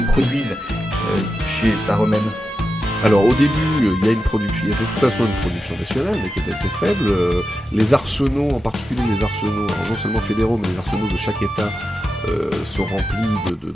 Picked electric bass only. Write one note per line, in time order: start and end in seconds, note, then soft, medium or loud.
0.00 0.20 A1 medium
0.69 0.91 A1 medium
0.93 1.15 A1 medium
1.16 1.38 A1 medium
1.41 1.63 D#2 medium
1.64 1.86 A1 loud
1.88 2.10 A1 medium
2.60 2.81 A1 medium
2.83 3.05 A1 medium
3.06 3.28 A1 medium
3.31 3.52 D#2 medium
3.54 3.76 D1 medium
3.77 3.99 D1 medium
4.49 4.71 A1 medium
4.73 4.95 A1 medium
4.96 5.40 G2 medium
5.43 5.59 D1 medium
5.66 5.82 D1 medium
5.90 6.22 D1 medium
6.37 6.53 D2 medium
6.61 6.77 D1 medium
6.84 7.00 D1 medium
7.08 7.25 A1 medium
7.32 7.48 D1 medium
7.55 7.72 D1 medium
7.79 7.95 F#1 medium
8.03 8.19 F#1 medium
8.26 8.59 D1 medium
8.74 8.90 D1 medium
8.97 9.21 F#1 medium
9.21 9.37 G1 loud
9.45 9.61 G1 medium
9.69 10.01 G1 loud
10.16 10.32 G2 medium
10.40 10.56 G1 medium
10.63 10.79 G1 medium
10.87 11.03 C2 medium
11.10 11.26 D1 loud
11.34 11.50 D1 medium
11.58 11.74 F#1 medium
11.83 11.98 F#1 medium
12.04 12.36 D1 medium
12.53 12.68 D1 medium
12.75 12.91 A1 medium
12.99 13.15 G1 loud
13.22 13.38 G1 medium
13.46 13.50 G1 loud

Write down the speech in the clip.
produisent chez par eux-mêmes? Alors au début, euh, il y a de toute façon une production nationale, mais qui est assez faible. Euh, les arsenaux, en particulier les arsenaux, non seulement fédéraux, mais les arsenaux de chaque État euh, sont remplis de,